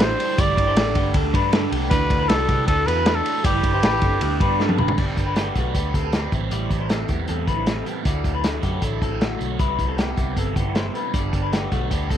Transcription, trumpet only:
0.03 C5
0.40 D5
1.91 B4
2.28 A4
2.67 A4
2.86 B4
3.15 A4
3.45 G4

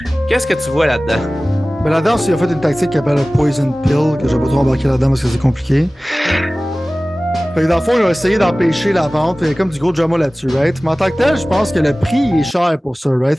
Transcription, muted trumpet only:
0.13 C5
0.91 A#4
1.16 A4
1.41 C4
1.64 E4
1.95 A4
2.19 G4
2.46 F#4
2.69 F4
2.99 E4
3.23 F4
3.49 D4
3.70 C4
4.02 D4
4.28 D#4
6.11 D4
6.38 D#4
6.56 G4
6.74 C5
6.89 D#5
7.18 F5
7.43 D#5
8.22 A#4
8.49 A4

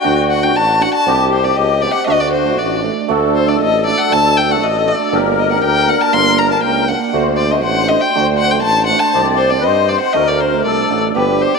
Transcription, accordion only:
Already playing: F#4
1.07 G4
2.07 F#4
3.09 A4
5.13 A#4
7.14 C5
9.14 D5
9.60 B4
9.65 C5
10.16 A#4
10.65 A4
11.14 G4

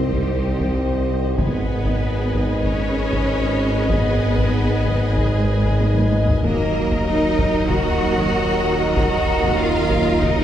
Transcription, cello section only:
Already playing: C4
0.12 G3
1.38 B3
2.65 C#4
3.91 B3
5.18 G#3
6.45 A#3
7.08 D#4
7.70 F#4
8.96 F#4
9.59 F4
10.23 D#4

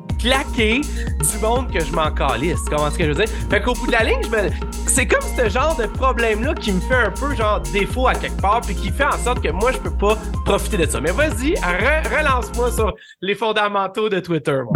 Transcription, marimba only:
0.09 A#3
0.23 G#4
0.34 A#3
0.58 F3
0.72 A#3
0.96 A#4
1.08 G#3
1.32 A#3
1.45 F4
1.69 A#3
1.80 C#4
2.05 A#3
2.18 G#4
2.29 A#3
2.53 F3
2.66 A#3
2.91 A#4
3.02 G#3
3.26 A#3
3.39 F4
3.64 A#3
3.75 C#4
3.99 A#3
4.12 G#4
4.24 A#3
4.48 F3
4.61 A#3
4.85 A#4
4.96 G#3
5.21 A#3
5.34 F4
5.59 A#3
5.70 C#4
5.95 A#3
6.08 G#4
6.19 A#3
6.43 F3
6.57 A#3
6.81 A#4
6.92 G#3
7.17 G#3
7.30 A#4
7.54 F4
7.65 A#3
7.90 F3
8.03 D#4
8.14 F3
8.39 C3
8.52 F3
8.77 F4
8.88 D#3
9.12 F3
9.26 C4
9.50 F3
9.62 G#3
9.86 F3
9.99 D#4
10.10 F3
10.34 C3
10.48 F3
10.72 F4
10.83 D#3
11.08 F3
11.20 C4
11.45 F3
11.56 G#3
11.80 F3
11.94 D#4
12.05 F3
12.29 C3
12.42 F3
12.66 F4
12.77 D#3

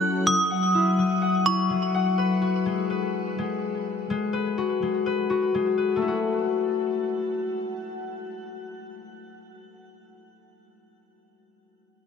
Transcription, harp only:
Already playing: F#3 E4 B4 F#5
0.26 F#3
0.50 F#5
0.75 E4
0.98 F#3
1.22 F#5
1.46 E4
1.70 F#3
1.94 F#5
2.18 B4
2.42 F#4
2.66 G#3
2.90 B4
3.38 G#3
4.10 G#3
4.33 B4
4.58 F#4
4.82 G#3
5.06 B4
5.30 F#4
5.54 G#3
5.78 B4
5.96 A3
6.02 E4
6.08 F#4

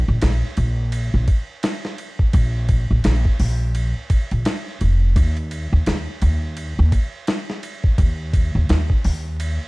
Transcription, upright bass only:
0.08 A#1
0.22 A#1
0.57 A#1
1.14 A#1
2.34 A#1
2.91 A#1
3.05 A#1
3.40 A#1
4.32 A#1
4.81 F1
5.16 D#2
5.73 D#2
5.87 D#2
6.22 D#2
6.79 D#2
7.99 D#2
8.55 D#2
8.69 D#2
9.05 D#2

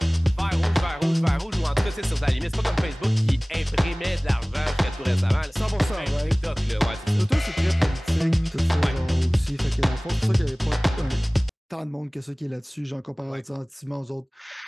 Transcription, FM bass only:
0.01 E2
0.39 E2
0.51 E2
1.02 E3
1.52 A1
2.03 A1
2.41 A1
2.53 A1
3.04 A2
3.54 F#1
4.04 F#1
4.42 F#1
4.55 F#1
5.05 F#2
5.56 G#1
6.06 G#1
6.44 G#1
6.56 G#1
7.07 G#2
7.57 E2
8.08 E2
8.20 E3
8.58 E2
8.96 E2
9.09 E2
9.59 A1
10.09 A1
10.22 A2
10.60 A1
10.98 A1
11.10 A1

